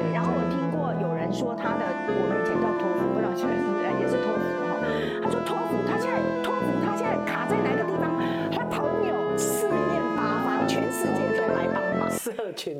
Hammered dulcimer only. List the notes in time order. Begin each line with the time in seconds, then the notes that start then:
0.01 E3 A3 C4
0.47 E3 A3 C4
0.94 E3 G#3 B3
1.39 E3 G#3 D4
1.84 F3 A3 C4
2.30 F3 A3 D4
2.75 F3 A3 C4
3.20 F3 A3 C4
3.66 F3 A3 D4
4.11 F3 A3 C4
4.57 F3 A3 B3
5.02 F3 A3 C4
5.47 E3 G#3 B3
5.92 E3 G#3 B3
6.37 E3 G#3 B3
6.81 E3 G#3 D4
7.26 E3 G#3 B3
7.72 E3 G#3 B3
8.16 E3 G#3 B3
8.60 E3 G#3 B3
9.04 E3 G#3 B3
9.49 E3 G#3 B3
9.92 F3 A3 D4
10.38 F3 A3 B3
10.81 A3 C4 E4
11.26 A3 C4 E4
11.69 A3 C4 F4
12.12 A3 C4 F4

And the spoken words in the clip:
然后我听过有人说他的，我们以前叫托福，不知道现在是不是也是托福哈。他说托福，他现在托福，他现在卡在哪个地方？他朋友四面八方，全世界都来帮忙。社群。